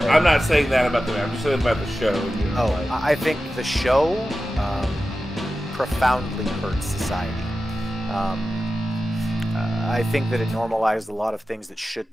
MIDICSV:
0, 0, Header, 1, 3, 480
1, 0, Start_track
1, 0, Tempo, 541028
1, 460, Time_signature, 4, 2, 24, 8
1, 10512, End_track
2, 0, Start_track
2, 0, Title_t, "Distorted electric guitar"
2, 0, Program_c, 0, 30
2, 0, Note_on_c, 0, 45, 94
2, 14, Note_on_c, 0, 52, 83
2, 29, Note_on_c, 0, 57, 98
2, 219, Note_off_c, 0, 45, 0
2, 229, Note_on_c, 0, 45, 75
2, 247, Note_off_c, 0, 52, 0
2, 250, Note_off_c, 0, 57, 0
2, 251, Note_on_c, 0, 52, 81
2, 260, Note_on_c, 0, 57, 76
2, 336, Note_off_c, 0, 57, 0
2, 347, Note_on_c, 0, 57, 73
2, 377, Note_off_c, 0, 52, 0
2, 381, Note_on_c, 0, 52, 61
2, 458, Note_off_c, 0, 45, 0
2, 469, Note_on_c, 0, 45, 91
2, 486, Note_off_c, 0, 52, 0
2, 490, Note_off_c, 0, 57, 0
2, 490, Note_on_c, 0, 52, 88
2, 501, Note_on_c, 0, 57, 96
2, 578, Note_off_c, 0, 57, 0
2, 589, Note_on_c, 0, 57, 74
2, 618, Note_off_c, 0, 52, 0
2, 622, Note_on_c, 0, 52, 66
2, 683, Note_off_c, 0, 45, 0
2, 694, Note_on_c, 0, 45, 70
2, 712, Note_off_c, 0, 52, 0
2, 715, Note_on_c, 0, 52, 76
2, 717, Note_off_c, 0, 57, 0
2, 728, Note_on_c, 0, 57, 83
2, 809, Note_off_c, 0, 57, 0
2, 819, Note_on_c, 0, 57, 70
2, 851, Note_off_c, 0, 52, 0
2, 854, Note_on_c, 0, 52, 56
2, 906, Note_off_c, 0, 45, 0
2, 917, Note_on_c, 0, 45, 100
2, 934, Note_off_c, 0, 52, 0
2, 937, Note_on_c, 0, 52, 114
2, 947, Note_off_c, 0, 57, 0
2, 958, Note_on_c, 0, 57, 98
2, 1162, Note_off_c, 0, 45, 0
2, 1173, Note_on_c, 0, 45, 83
2, 1186, Note_off_c, 0, 52, 0
2, 1189, Note_on_c, 0, 52, 75
2, 1193, Note_off_c, 0, 57, 0
2, 1203, Note_on_c, 0, 57, 78
2, 1513, Note_off_c, 0, 57, 0
2, 1523, Note_on_c, 0, 57, 65
2, 1547, Note_off_c, 0, 52, 0
2, 1558, Note_on_c, 0, 52, 65
2, 1616, Note_off_c, 0, 45, 0
2, 1626, Note_on_c, 0, 45, 70
2, 1635, Note_off_c, 0, 52, 0
2, 1646, Note_on_c, 0, 52, 70
2, 1653, Note_off_c, 0, 57, 0
2, 1664, Note_on_c, 0, 57, 82
2, 1741, Note_off_c, 0, 57, 0
2, 1751, Note_on_c, 0, 57, 63
2, 1772, Note_off_c, 0, 52, 0
2, 1783, Note_on_c, 0, 52, 54
2, 1857, Note_off_c, 0, 45, 0
2, 1867, Note_on_c, 0, 45, 89
2, 1877, Note_off_c, 0, 52, 0
2, 1887, Note_on_c, 0, 52, 99
2, 1894, Note_off_c, 0, 57, 0
2, 1904, Note_on_c, 0, 57, 98
2, 2099, Note_off_c, 0, 45, 0
2, 2109, Note_on_c, 0, 45, 78
2, 2124, Note_off_c, 0, 52, 0
2, 2130, Note_off_c, 0, 57, 0
2, 2134, Note_on_c, 0, 52, 81
2, 2141, Note_on_c, 0, 57, 84
2, 2234, Note_off_c, 0, 57, 0
2, 2244, Note_on_c, 0, 57, 70
2, 2269, Note_off_c, 0, 52, 0
2, 2280, Note_on_c, 0, 52, 60
2, 2345, Note_off_c, 0, 45, 0
2, 2352, Note_off_c, 0, 57, 0
2, 2357, Note_on_c, 0, 48, 82
2, 2370, Note_off_c, 0, 52, 0
2, 2375, Note_on_c, 0, 55, 103
2, 2396, Note_on_c, 0, 60, 89
2, 2478, Note_off_c, 0, 60, 0
2, 2488, Note_on_c, 0, 60, 90
2, 2517, Note_off_c, 0, 55, 0
2, 2520, Note_on_c, 0, 55, 64
2, 2606, Note_off_c, 0, 48, 0
2, 2617, Note_on_c, 0, 48, 74
2, 2631, Note_off_c, 0, 55, 0
2, 2635, Note_on_c, 0, 55, 79
2, 2639, Note_off_c, 0, 60, 0
2, 2649, Note_on_c, 0, 60, 81
2, 2722, Note_off_c, 0, 60, 0
2, 2732, Note_on_c, 0, 60, 69
2, 2769, Note_off_c, 0, 55, 0
2, 2773, Note_on_c, 0, 55, 61
2, 2844, Note_off_c, 0, 48, 0
2, 2854, Note_on_c, 0, 48, 94
2, 2867, Note_off_c, 0, 55, 0
2, 2871, Note_on_c, 0, 55, 89
2, 2877, Note_off_c, 0, 60, 0
2, 2887, Note_on_c, 0, 60, 125
2, 3088, Note_off_c, 0, 48, 0
2, 3098, Note_on_c, 0, 48, 61
2, 3114, Note_off_c, 0, 55, 0
2, 3117, Note_off_c, 0, 60, 0
2, 3117, Note_on_c, 0, 55, 71
2, 3128, Note_on_c, 0, 60, 73
2, 3422, Note_off_c, 0, 60, 0
2, 3433, Note_on_c, 0, 60, 75
2, 3463, Note_off_c, 0, 55, 0
2, 3473, Note_on_c, 0, 55, 51
2, 3543, Note_off_c, 0, 48, 0
2, 3553, Note_on_c, 0, 48, 66
2, 3564, Note_off_c, 0, 55, 0
2, 3575, Note_on_c, 0, 55, 70
2, 3584, Note_off_c, 0, 60, 0
2, 3594, Note_on_c, 0, 60, 77
2, 3659, Note_off_c, 0, 60, 0
2, 3670, Note_on_c, 0, 60, 68
2, 3689, Note_off_c, 0, 55, 0
2, 3700, Note_on_c, 0, 55, 66
2, 3790, Note_off_c, 0, 48, 0
2, 3801, Note_on_c, 0, 48, 89
2, 3811, Note_off_c, 0, 55, 0
2, 3821, Note_on_c, 0, 55, 80
2, 3822, Note_off_c, 0, 60, 0
2, 3833, Note_on_c, 0, 60, 96
2, 4015, Note_off_c, 0, 48, 0
2, 4026, Note_on_c, 0, 48, 74
2, 4039, Note_off_c, 0, 55, 0
2, 4050, Note_on_c, 0, 55, 72
2, 4060, Note_off_c, 0, 60, 0
2, 4070, Note_on_c, 0, 60, 74
2, 4146, Note_off_c, 0, 60, 0
2, 4157, Note_on_c, 0, 60, 79
2, 4176, Note_off_c, 0, 55, 0
2, 4186, Note_on_c, 0, 55, 56
2, 4261, Note_off_c, 0, 48, 0
2, 4264, Note_on_c, 0, 43, 83
2, 4267, Note_off_c, 0, 60, 0
2, 4281, Note_off_c, 0, 55, 0
2, 4283, Note_on_c, 0, 50, 79
2, 4302, Note_on_c, 0, 55, 110
2, 4388, Note_off_c, 0, 55, 0
2, 4399, Note_on_c, 0, 55, 78
2, 4413, Note_off_c, 0, 50, 0
2, 4423, Note_on_c, 0, 50, 61
2, 4506, Note_off_c, 0, 43, 0
2, 4516, Note_on_c, 0, 43, 69
2, 4522, Note_off_c, 0, 50, 0
2, 4533, Note_on_c, 0, 50, 70
2, 4535, Note_off_c, 0, 55, 0
2, 4546, Note_on_c, 0, 55, 75
2, 4627, Note_off_c, 0, 55, 0
2, 4637, Note_on_c, 0, 55, 70
2, 4665, Note_off_c, 0, 50, 0
2, 4676, Note_on_c, 0, 50, 62
2, 4746, Note_off_c, 0, 43, 0
2, 4757, Note_on_c, 0, 43, 88
2, 4769, Note_off_c, 0, 50, 0
2, 4777, Note_off_c, 0, 55, 0
2, 4780, Note_on_c, 0, 50, 114
2, 4788, Note_on_c, 0, 55, 102
2, 4998, Note_off_c, 0, 43, 0
2, 5009, Note_on_c, 0, 43, 72
2, 5019, Note_off_c, 0, 50, 0
2, 5029, Note_on_c, 0, 50, 69
2, 5036, Note_off_c, 0, 55, 0
2, 5046, Note_on_c, 0, 55, 68
2, 5349, Note_off_c, 0, 55, 0
2, 5359, Note_on_c, 0, 55, 70
2, 5383, Note_off_c, 0, 50, 0
2, 5393, Note_on_c, 0, 50, 47
2, 5471, Note_off_c, 0, 43, 0
2, 5482, Note_on_c, 0, 43, 65
2, 5490, Note_off_c, 0, 50, 0
2, 5501, Note_on_c, 0, 50, 79
2, 5503, Note_off_c, 0, 55, 0
2, 5514, Note_on_c, 0, 55, 69
2, 5601, Note_off_c, 0, 55, 0
2, 5612, Note_on_c, 0, 55, 75
2, 5636, Note_off_c, 0, 50, 0
2, 5647, Note_on_c, 0, 50, 60
2, 5712, Note_off_c, 0, 43, 0
2, 5723, Note_on_c, 0, 43, 87
2, 5734, Note_off_c, 0, 50, 0
2, 5743, Note_off_c, 0, 55, 0
2, 5745, Note_on_c, 0, 50, 78
2, 5754, Note_on_c, 0, 55, 79
2, 5951, Note_off_c, 0, 43, 0
2, 5962, Note_on_c, 0, 43, 66
2, 5969, Note_off_c, 0, 50, 0
2, 5980, Note_on_c, 0, 50, 74
2, 5985, Note_off_c, 0, 55, 0
2, 5996, Note_on_c, 0, 55, 78
2, 6070, Note_off_c, 0, 55, 0
2, 6080, Note_on_c, 0, 55, 62
2, 6114, Note_off_c, 0, 50, 0
2, 6125, Note_on_c, 0, 50, 54
2, 6186, Note_off_c, 0, 50, 0
2, 6189, Note_off_c, 0, 55, 0
2, 6190, Note_off_c, 0, 43, 0
2, 6190, Note_on_c, 0, 45, 80
2, 6208, Note_on_c, 0, 52, 95
2, 6226, Note_on_c, 0, 57, 95
2, 9295, Note_off_c, 0, 45, 0
2, 9314, Note_off_c, 0, 52, 0
2, 9331, Note_off_c, 0, 57, 0
2, 10512, End_track
3, 0, Start_track
3, 0, Title_t, "Drums"
3, 0, Note_on_c, 9, 38, 114
3, 85, Note_off_c, 9, 38, 0
3, 233, Note_on_c, 9, 36, 78
3, 322, Note_off_c, 9, 36, 0
3, 472, Note_on_c, 9, 36, 106
3, 475, Note_on_c, 9, 46, 60
3, 478, Note_on_c, 9, 38, 127
3, 561, Note_off_c, 9, 36, 0
3, 564, Note_off_c, 9, 46, 0
3, 567, Note_off_c, 9, 38, 0
3, 946, Note_on_c, 9, 46, 60
3, 950, Note_on_c, 9, 38, 108
3, 1035, Note_off_c, 9, 46, 0
3, 1039, Note_off_c, 9, 38, 0
3, 1424, Note_on_c, 9, 36, 115
3, 1424, Note_on_c, 9, 46, 59
3, 1428, Note_on_c, 9, 38, 106
3, 1513, Note_off_c, 9, 36, 0
3, 1513, Note_off_c, 9, 46, 0
3, 1517, Note_off_c, 9, 38, 0
3, 1895, Note_on_c, 9, 46, 57
3, 1898, Note_on_c, 9, 38, 109
3, 1984, Note_off_c, 9, 46, 0
3, 1987, Note_off_c, 9, 38, 0
3, 2139, Note_on_c, 9, 36, 80
3, 2227, Note_off_c, 9, 36, 0
3, 2372, Note_on_c, 9, 46, 60
3, 2375, Note_on_c, 9, 38, 107
3, 2376, Note_on_c, 9, 36, 123
3, 2460, Note_off_c, 9, 46, 0
3, 2464, Note_off_c, 9, 38, 0
3, 2465, Note_off_c, 9, 36, 0
3, 2849, Note_on_c, 9, 46, 51
3, 2853, Note_on_c, 9, 38, 117
3, 2938, Note_off_c, 9, 46, 0
3, 2941, Note_off_c, 9, 38, 0
3, 3325, Note_on_c, 9, 46, 53
3, 3328, Note_on_c, 9, 38, 98
3, 3330, Note_on_c, 9, 36, 92
3, 3413, Note_off_c, 9, 46, 0
3, 3417, Note_off_c, 9, 38, 0
3, 3419, Note_off_c, 9, 36, 0
3, 3814, Note_on_c, 9, 46, 56
3, 3817, Note_on_c, 9, 38, 98
3, 3902, Note_off_c, 9, 46, 0
3, 3906, Note_off_c, 9, 38, 0
3, 4050, Note_on_c, 9, 36, 75
3, 4139, Note_off_c, 9, 36, 0
3, 4282, Note_on_c, 9, 46, 55
3, 4285, Note_on_c, 9, 38, 113
3, 4289, Note_on_c, 9, 36, 117
3, 4371, Note_off_c, 9, 46, 0
3, 4374, Note_off_c, 9, 38, 0
3, 4378, Note_off_c, 9, 36, 0
3, 4759, Note_on_c, 9, 46, 57
3, 4763, Note_on_c, 9, 38, 101
3, 4848, Note_off_c, 9, 46, 0
3, 4851, Note_off_c, 9, 38, 0
3, 5248, Note_on_c, 9, 36, 91
3, 5248, Note_on_c, 9, 46, 54
3, 5251, Note_on_c, 9, 38, 106
3, 5336, Note_off_c, 9, 36, 0
3, 5336, Note_off_c, 9, 46, 0
3, 5340, Note_off_c, 9, 38, 0
3, 5726, Note_on_c, 9, 46, 58
3, 5730, Note_on_c, 9, 38, 107
3, 5815, Note_off_c, 9, 46, 0
3, 5818, Note_off_c, 9, 38, 0
3, 5970, Note_on_c, 9, 36, 77
3, 6059, Note_off_c, 9, 36, 0
3, 6213, Note_on_c, 9, 43, 93
3, 6213, Note_on_c, 9, 52, 84
3, 6216, Note_on_c, 9, 38, 99
3, 6301, Note_off_c, 9, 43, 0
3, 6301, Note_off_c, 9, 52, 0
3, 6305, Note_off_c, 9, 38, 0
3, 10512, End_track
0, 0, End_of_file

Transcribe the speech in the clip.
that- I'm not saying that about the. Man. I'm just saying about the show in general. Oh, like, I think the show um, profoundly hurts society. Um, uh, I think that it normalized a lot of things that should